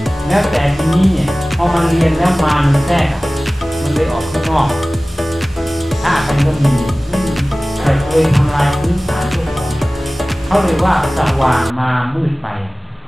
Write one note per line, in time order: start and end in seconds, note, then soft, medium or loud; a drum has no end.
0.06 0.41 D2 loud
0.06 0.32 D3 loud
0.06 0.32 D4 medium
0.06 0.32 F#4 medium
0.06 0.32 A4 medium
0.06 0.32 C#5 loud
0.06 kick loud
0.06 closed hi-hat medium
0.06 ride medium
0.06 tambourine medium
0.20 closed hi-hat soft
0.20 tambourine soft
0.30 open hi-hat loud
0.43 0.77 D2 loud
0.43 0.70 D3 medium
0.43 0.70 D4 medium
0.43 0.70 F#4 medium
0.43 0.70 A4 medium
0.43 0.70 C#5 loud
0.43 closed hi-hat medium
0.43 tambourine medium
0.55 kick loud
0.55 clap loud
0.55 closed hi-hat medium
0.55 ride medium
0.55 tambourine medium
0.68 closed hi-hat soft
0.68 tambourine soft
0.79 1.26 D2 loud
0.79 1.05 D3 loud
0.79 1.05 D4 medium
0.79 1.05 F#4 medium
0.79 1.05 A4 medium
0.79 1.05 C#5 loud
0.79 open hi-hat loud
0.93 closed hi-hat medium
0.93 tambourine medium
0.93 high woodblock medium
1.03 kick loud
1.03 closed hi-hat medium
1.03 ride medium
1.03 tambourine medium
1.17 open hi-hat medium
1.17 tambourine soft
1.28 1.63 D2 loud
1.28 1.45 D3 medium
1.28 1.45 D4 medium
1.28 1.45 F#4 medium
1.28 1.45 A4 medium
1.28 1.45 C#5 loud
1.28 open hi-hat loud
1.41 closed hi-hat medium
1.41 tambourine medium
1.52 kick loud
1.52 clap loud
1.52 closed hi-hat medium
1.52 ride medium
1.66 1.99 D2 loud
1.66 1.98 D3 medium
1.66 1.98 D4 medium
1.66 1.98 F#4 medium
1.66 1.98 A4 medium
1.66 1.98 D5 medium
1.66 tambourine soft
1.77 open hi-hat loud
1.77 high woodblock medium
1.90 closed hi-hat medium
1.90 tambourine medium
2.01 2.27 C#3 loud
2.01 2.27 E4 medium
2.01 2.27 G#4 medium
2.01 2.27 A4 medium
2.01 2.27 C#5 loud
2.01 kick loud
2.01 closed hi-hat medium
2.01 ride medium
2.01 tambourine medium
2.15 closed hi-hat soft
2.15 tambourine soft
2.25 open hi-hat loud
2.39 2.72 C#2 loud
2.39 2.65 C#3 medium
2.39 2.65 E4 medium
2.39 2.65 G#4 medium
2.39 2.65 A4 medium
2.39 2.65 C#5 loud
2.39 closed hi-hat medium
2.39 tambourine medium
2.50 kick loud
2.50 clap loud
2.50 closed hi-hat medium
2.50 ride medium
2.63 closed hi-hat soft
2.63 tambourine soft
2.74 3.21 C#2 medium
2.74 3.00 C#3 loud
2.74 3.00 E4 medium
2.74 3.00 G#4 medium
2.74 3.00 A4 medium
2.74 3.00 C#5 loud
2.74 open hi-hat loud
2.88 closed hi-hat medium
2.88 tambourine medium
2.99 kick loud
2.99 closed hi-hat medium
2.99 ride medium
2.99 high woodblock medium
3.12 tambourine soft
3.23 3.58 C#2 loud
3.23 3.40 C#3 medium
3.23 3.40 E4 medium
3.23 3.40 G#4 medium
3.23 3.40 A4 medium
3.23 3.40 C#5 loud
3.23 open hi-hat loud
3.36 closed hi-hat medium
3.36 tambourine medium
3.47 kick loud
3.47 clap loud
3.47 open hi-hat medium
3.47 ride medium
3.61 3.94 E2 loud
3.61 3.94 E3 medium
3.61 3.94 E4 medium
3.61 3.94 G#4 medium
3.61 3.94 B4 medium
3.61 3.94 E5 medium
3.61 tambourine soft
3.61 high woodblock medium
3.72 open hi-hat loud
3.85 closed hi-hat medium
3.85 tambourine medium
3.96 4.31 E2 loud
3.96 4.22 E3 loud
3.96 4.22 E4 medium
3.96 4.22 G#4 medium
3.96 4.22 B4 medium
3.96 4.22 D5 loud
3.96 kick loud
3.96 closed hi-hat medium
3.96 ride medium
3.96 tambourine medium
4.10 closed hi-hat soft
4.10 tambourine soft
4.21 open hi-hat loud
4.34 4.67 E2 loud
4.34 4.60 E3 medium
4.34 4.60 E4 medium
4.34 4.60 G#4 medium
4.34 4.60 B4 medium
4.34 4.60 D5 medium
4.34 closed hi-hat medium
4.34 tambourine medium
4.45 kick loud
4.45 clap loud
4.45 closed hi-hat medium
4.45 ride medium
4.59 closed hi-hat soft
4.59 tambourine soft
4.69 5.16 E2 loud
4.69 4.95 E3 loud
4.69 4.95 E4 medium
4.69 4.95 G#4 medium
4.69 4.95 B4 medium
4.69 4.95 D5 loud
4.69 open hi-hat loud
4.83 closed hi-hat medium
4.83 tambourine medium
4.83 high woodblock medium
4.94 kick loud
4.94 closed hi-hat medium
4.94 ride medium
4.94 tambourine medium
5.07 open hi-hat medium
5.07 tambourine soft
5.18 5.53 E2 loud
5.18 5.35 E3 medium
5.18 5.35 E4 medium
5.18 5.35 G#4 medium
5.18 5.35 B4 medium
5.18 5.35 D5 loud
5.18 open hi-hat loud
5.32 closed hi-hat medium
5.32 tambourine medium
5.42 kick loud
5.42 clap loud
5.42 closed hi-hat medium
5.42 ride medium
5.42 tambourine medium
5.56 5.89 E2 loud
5.56 5.89 E3 medium
5.56 5.89 E4 medium
5.56 5.89 G#4 medium
5.56 5.89 B4 medium
5.56 5.89 E5 medium
5.56 closed hi-hat soft
5.56 tambourine soft
5.67 open hi-hat loud
5.80 closed hi-hat medium
5.80 tambourine medium
5.91 6.27 A1 loud
5.91 6.17 A3 loud
5.91 6.17 E4 medium
5.91 6.17 G#4 medium
5.91 6.17 A4 medium
5.91 6.17 C#5 loud
5.91 kick loud
5.91 closed hi-hat medium
5.91 crash medium
5.91 ride medium
5.91 tambourine medium
6.04 closed hi-hat soft
6.04 tambourine soft
6.16 open hi-hat loud
6.29 6.62 A1 loud
6.29 6.55 A3 medium
6.29 6.55 E4 medium
6.29 6.55 G#4 medium
6.29 6.55 A4 medium
6.29 6.55 C#5 loud
6.29 closed hi-hat medium
6.29 tambourine medium
6.40 kick loud
6.40 clap loud
6.40 closed hi-hat medium
6.40 ride medium
6.40 tambourine medium
6.54 closed hi-hat soft
6.54 tambourine soft
6.64 7.11 A1 medium
6.64 6.90 A3 loud
6.64 6.90 E4 medium
6.64 6.90 G#4 medium
6.64 6.90 A4 medium
6.64 6.90 C#5 loud
6.64 open hi-hat loud
6.78 closed hi-hat medium
6.78 tambourine medium
6.89 kick loud
6.89 closed hi-hat medium
6.89 ride medium
6.89 tambourine medium
6.89 high woodblock medium
7.02 tambourine soft
7.13 7.49 A1 loud
7.13 7.30 A3 medium
7.13 7.30 E4 medium
7.13 7.30 G#4 medium
7.13 7.30 A4 medium
7.13 7.30 C#5 loud
7.13 open hi-hat loud
7.27 closed hi-hat medium
7.27 tambourine medium
7.38 kick loud
7.38 clap loud
7.38 open hi-hat medium
7.38 ride medium
7.51 7.84 A1 loud
7.51 7.84 A3 medium
7.51 7.84 E4 medium
7.51 7.84 G#4 medium
7.51 7.84 A4 medium
7.51 7.84 E5 medium
7.51 tambourine soft
7.51 high woodblock medium
7.62 open hi-hat loud
7.76 closed hi-hat medium
7.76 tambourine medium
7.86 8.22 D2 loud
7.86 8.12 D3 loud
7.86 8.12 D4 medium
7.86 8.12 F#4 medium
7.86 8.12 A4 medium
7.86 8.12 C#5 loud
7.86 kick loud
7.86 closed hi-hat medium
7.86 ride medium
7.86 tambourine medium
8.00 closed hi-hat soft
8.00 tambourine soft
8.11 open hi-hat loud
8.24 8.57 D2 loud
8.24 8.50 D3 medium
8.24 8.50 D4 medium
8.24 8.50 F#4 medium
8.24 8.50 A4 medium
8.24 8.50 C#5 loud
8.24 closed hi-hat medium
8.24 tambourine medium
8.35 kick loud
8.35 clap loud
8.35 closed hi-hat medium
8.35 ride medium
8.48 closed hi-hat soft
8.48 tambourine soft
8.60 9.06 D2 loud
8.60 8.86 D3 loud
8.60 8.86 D4 medium
8.60 8.86 F#4 medium
8.60 8.86 A4 medium
8.60 8.86 C#5 loud
8.60 open hi-hat loud
8.73 closed hi-hat medium
8.73 tambourine medium
8.73 high woodblock medium
8.84 kick loud
8.84 closed hi-hat medium
8.84 ride medium
8.84 tambourine medium
8.98 open hi-hat medium
8.98 tambourine soft
9.08 9.44 D2 loud
9.08 9.26 D3 loud
9.08 9.26 D4 medium
9.08 9.26 F#4 medium
9.08 9.26 A4 medium
9.08 9.26 C#5 loud
9.08 open hi-hat loud
9.21 closed hi-hat medium
9.21 tambourine medium
9.32 kick loud
9.32 clap loud
9.32 closed hi-hat medium
9.32 ride medium
9.32 tambourine medium
9.46 9.79 D2 loud
9.46 9.79 D3 medium
9.46 9.79 D4 medium
9.46 9.79 F#4 medium
9.46 9.79 A4 medium
9.46 9.79 D5 medium
9.46 tambourine soft
9.57 open hi-hat loud
9.57 high woodblock medium
9.70 closed hi-hat medium
9.70 tambourine medium
9.81 10.17 C#2 loud
9.81 10.08 C#3 loud
9.81 10.08 E4 medium
9.81 10.08 G#4 medium
9.81 10.08 A4 medium
9.81 10.08 C#5 loud
9.81 kick loud
9.81 closed hi-hat medium
9.81 ride medium
9.81 tambourine medium
9.95 closed hi-hat soft
9.95 tambourine soft
10.06 open hi-hat loud
10.19 10.53 C#2 loud
10.19 10.45 C#3 medium
10.19 10.45 E4 medium
10.19 10.45 G#4 medium
10.19 10.45 A4 medium
10.19 10.45 C#5 loud
10.19 closed hi-hat medium
10.19 tambourine medium
10.29 kick loud
10.29 clap loud
10.29 closed hi-hat medium
10.29 ride medium
10.29 tambourine medium
10.44 closed hi-hat soft
10.44 tambourine soft
10.55 11.01 C#2 loud
10.55 10.81 C#3 loud
10.55 10.81 E4 medium
10.55 10.81 G#4 medium
10.55 10.81 A4 medium
10.55 10.81 C#5 loud
10.55 open hi-hat loud
10.68 closed hi-hat medium
10.68 tambourine medium
10.79 kick loud
10.79 closed hi-hat medium
10.79 ride medium
10.79 tambourine medium
10.79 high woodblock medium
10.93 tambourine soft
11.03 11.39 C#2 loud
11.03 11.21 C#3 medium
11.03 11.21 E4 medium
11.03 11.21 G#4 medium
11.03 11.21 A4 medium
11.03 11.21 C#5 loud
11.03 open hi-hat loud
11.16 closed hi-hat medium
11.16 tambourine medium
11.28 kick loud
11.28 clap loud
11.28 open hi-hat medium
11.28 ride medium
11.28 tambourine medium
11.41 11.70 E2 loud
11.41 11.70 E3 medium
11.41 11.70 E4 medium
11.41 11.70 G#4 medium
11.41 11.70 B4 medium
11.41 11.70 E5 medium
11.41 tambourine soft
11.41 high woodblock medium
11.52 open hi-hat loud
11.65 closed hi-hat medium
11.65 tambourine medium